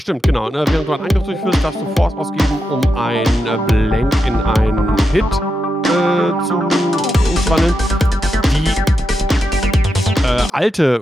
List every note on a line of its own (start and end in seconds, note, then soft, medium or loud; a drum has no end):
0.24 0.31 G3 medium
0.24 7.13 G3 medium
0.24 10.50 D4 medium
0.24 kick loud
0.38 10.50 G4 medium
0.45 0.50 G4 medium
0.67 0.74 G3 loud
0.67 kick loud
0.67 snare loud
0.78 0.88 G4 medium
0.89 0.96 G4 medium
0.89 10.50 D5 medium
0.99 1.07 G3 medium
1.10 1.20 G3 medium
1.10 kick loud
1.21 1.28 G3 medium
1.32 1.36 F3 medium
1.40 1.50 A3 medium
1.40 10.50 G5 medium
1.53 1.58 A#3 medium
1.53 kick loud
1.53 snare loud
1.75 1.82 A3 medium
1.86 1.93 G3 medium
1.97 2.04 G3 medium
1.97 kick loud
2.18 2.23 G4 medium
2.40 2.47 G3 loud
2.40 kick loud
2.40 snare loud
2.50 2.61 G4 medium
2.61 2.69 G4 medium
2.72 2.79 G3 medium
2.83 2.93 G3 medium
2.83 kick loud
2.94 3.01 G3 medium
3.04 3.09 F3 medium
3.15 3.23 A3 medium
3.26 3.30 A#3 medium
3.26 kick loud
3.26 snare loud
3.48 3.55 A3 medium
3.58 3.66 G3 medium
3.69 3.77 G3 medium
3.69 kick loud
3.80 3.86 G1 medium
3.91 3.97 G1 loud
3.91 3.95 G4 medium
4.02 4.08 G1 medium
4.12 4.20 G3 loud
4.12 kick loud
4.12 snare loud
4.23 4.29 A1 medium
4.23 4.33 G4 medium
4.34 4.40 A1 loud
4.34 4.41 G4 medium
4.45 4.51 A1 medium
4.45 4.52 G3 medium
4.56 4.66 G3 medium
4.56 kick loud
4.66 4.72 G1 medium
4.66 4.74 G3 medium
4.77 4.83 G1 loud
4.77 4.82 F3 medium
4.88 4.94 G1 medium
4.88 4.95 A3 medium
4.99 5.03 A#3 medium
4.99 kick loud
4.99 snare loud
5.09 5.15 G1 medium
5.20 5.26 G1 loud
5.20 5.28 A3 medium
5.31 5.37 G1 medium
5.31 5.38 G3 medium
5.42 5.49 G3 medium
5.63 5.68 G4 medium
5.85 5.92 G3 loud
5.85 snare loud
5.96 6.06 G4 medium
6.07 6.14 G4 medium
6.17 6.25 G3 medium
6.28 6.38 G3 medium
6.39 6.46 G3 medium
6.50 6.60 F3 medium
6.60 6.68 G3 medium
6.71 6.76 A#3 medium
6.71 snare loud
6.93 7.05 D4 medium
6.93 closed hi-hat medium
6.98 closed hi-hat medium
7.04 7.11 A#3 medium
7.04 closed hi-hat medium
7.09 closed hi-hat medium
7.14 7.22 G3 medium
7.14 10.50 G3 medium
7.14 kick loud
7.14 closed hi-hat medium
7.14 crash loud
7.25 7.31 G1 medium
7.25 cross-stick soft
7.25 closed hi-hat medium
7.36 7.42 G1 loud
7.36 7.40 G4 medium
7.36 open hi-hat loud
7.47 7.53 G1 medium
7.47 cross-stick medium
7.47 closed hi-hat medium
7.58 7.65 G3 loud
7.58 kick loud
7.58 snare loud
7.58 closed hi-hat medium
7.68 7.74 A1 medium
7.68 7.79 G4 medium
7.68 closed hi-hat medium
7.79 7.85 A1 loud
7.79 7.87 G4 medium
7.79 cross-stick soft
7.79 open hi-hat medium
7.90 7.96 A1 medium
7.90 7.97 G3 medium
7.90 closed hi-hat medium
8.01 8.11 G3 medium
8.01 kick loud
8.01 cross-stick medium
8.01 closed hi-hat medium
8.12 8.18 G1 medium
8.12 8.19 G3 medium
8.12 closed hi-hat medium
8.22 8.28 G1 loud
8.22 8.27 F3 medium
8.22 open hi-hat loud
8.33 8.39 G1 medium
8.33 8.41 A3 medium
8.33 cross-stick soft
8.33 closed hi-hat medium
8.44 8.48 A#3 medium
8.44 kick loud
8.44 snare loud
8.44 closed hi-hat medium
8.55 8.61 G1 medium
8.55 cross-stick medium
8.55 closed hi-hat medium
8.66 8.72 G1 loud
8.66 8.73 A3 medium
8.66 open hi-hat medium
8.76 8.82 G1 medium
8.76 8.84 G3 medium
8.76 closed hi-hat medium
8.87 8.95 G3 medium
8.87 kick loud
8.87 cross-stick soft
8.87 closed hi-hat medium
8.98 9.04 D1 medium
8.98 closed hi-hat medium
9.09 9.15 D1 loud
9.09 9.13 G4 medium
9.09 cross-stick medium
9.09 open hi-hat loud
9.20 9.26 D1 medium
9.20 closed hi-hat medium
9.30 9.38 G3 loud
9.30 kick loud
9.30 snare loud
9.30 closed hi-hat medium
9.41 9.47 G1 medium
9.41 9.51 G4 medium
9.41 cross-stick soft
9.41 closed hi-hat medium
9.52 9.58 G1 loud
9.52 9.59 G4 medium
9.52 open hi-hat loud
9.63 9.69 G1 medium
9.63 9.70 G3 medium
9.63 cross-stick medium
9.63 closed hi-hat medium
9.73 9.84 G3 medium
9.73 kick loud
9.73 closed hi-hat medium
9.84 9.90 G2 medium
9.84 9.92 G3 medium
9.84 closed hi-hat medium
9.95 10.01 G2 loud
9.95 9.99 F3 medium
9.95 cross-stick soft
9.95 open hi-hat loud
10.06 10.12 G2 medium
10.06 10.13 A3 medium
10.06 closed hi-hat medium
10.17 10.21 A#3 medium
10.17 kick loud
10.17 cross-stick medium
10.17 snare loud
10.17 closed hi-hat medium
10.27 10.34 G1 medium
10.27 closed hi-hat medium
10.38 10.44 G1 loud
10.38 10.46 A3 medium
10.38 open hi-hat medium